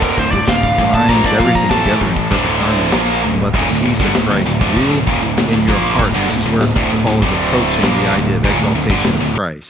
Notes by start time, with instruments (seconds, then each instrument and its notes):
Already playing: picked electric bass D1, distorted electric guitar D2 A2 D3
0.02 lead electric guitar A#4, kick
0.17 picked electric bass D1, distorted electric guitar D2 A2 D3, lead electric guitar C5, kick
0.31 lead electric guitar D5, kick
0.47 picked electric bass D1, distorted electric guitar D2 A2 D3, lead electric guitar F5, kick, snare, china
0.63 kick
0.78 picked electric bass A1, distorted electric guitar D2 A2 D3, kick
0.94 lead electric guitar A5, kick
1.09 picked electric bass A#1, distorted electric guitar A#2 F3 A#3, lead electric guitar A#5, kick, china
1.24 lead electric guitar D5, kick
1.38 distorted electric guitar A#2 F3 A#3, picked electric bass A#2, lead electric guitar F5, kick
1.55 lead electric guitar A#5, kick
1.70 picked electric bass A1, distorted electric guitar A2 E3 A3, lead electric guitar A5, kick, snare, china
1.86 kick
2.01 picked electric bass A1, distorted electric guitar A2 E3 A3, kick
2.16 kick
2.31 picked electric bass D1, distorted electric guitar D2 A2 D3, kick, crash, china
2.92 picked electric bass A#1, distorted electric guitar A#2 F3 A#3, snare, china
3.24 picked electric bass D1, distorted electric guitar D2 A2
3.54 picked electric bass D#1, distorted electric guitar D#2 A#2, kick, china
3.70 picked electric bass D1, distorted electric guitar D2 A2
3.85 picked electric bass D1, distorted electric guitar D2 A2
4.00 picked electric bass G1, distorted electric guitar G2 D3, kick
4.15 picked electric bass D1, distorted electric guitar D2 A2, snare, china
4.31 picked electric bass D1, distorted electric guitar D2 A2
4.47 picked electric bass D1, distorted electric guitar D2 A2
4.61 picked electric bass D1, distorted electric guitar D2 A2 D3, kick
4.76 kick, china
4.91 picked electric bass D1, distorted electric guitar D2 A2
5.07 picked electric bass D#1, distorted electric guitar D#2 A#2, kick
5.23 picked electric bass D1, distorted electric guitar D2 A2
5.38 picked electric bass D1, distorted electric guitar D2 A2, snare, china
5.53 picked electric bass D1, distorted electric guitar D2 A2
5.68 picked electric bass A#1, distorted electric guitar A#2 F3 A#3, kick
5.99 picked electric bass D1, distorted electric guitar D2 A2, kick, china
6.15 picked electric bass G1, distorted electric guitar G2 D3
6.31 picked electric bass D1, distorted electric guitar D2 A2
6.46 picked electric bass D1, distorted electric guitar D2 A2
6.61 snare, china
6.76 picked electric bass D1, distorted electric guitar D2 A2, kick
6.92 picked electric bass D1, distorted electric guitar D2 A2
7.07 picked electric bass D1, distorted electric guitar D2 A2
7.22 picked electric bass D1, distorted electric guitar D2 A2 D3, kick, china
7.83 picked electric bass A#1, distorted electric guitar A#2 F3 A#3, snare, china
8.14 picked electric bass D1, distorted electric guitar D2 A2
8.44 picked electric bass D#1, distorted electric guitar D#2 A#2, kick, china
8.59 picked electric bass D1, distorted electric guitar D2 A2
8.74 picked electric bass D1, distorted electric guitar D2 A2
8.90 picked electric bass G1, distorted electric guitar G2 D3, kick
9.05 picked electric bass D1, distorted electric guitar D2 A2, snare, china
9.20 picked electric bass D1, distorted electric guitar D2 A2
9.35 picked electric bass D1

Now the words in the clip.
which binds everything together in perfect harmony, and let the peace of Christ rule in your hearts. This is where Paul is approaching the idea of exaltation of Christ.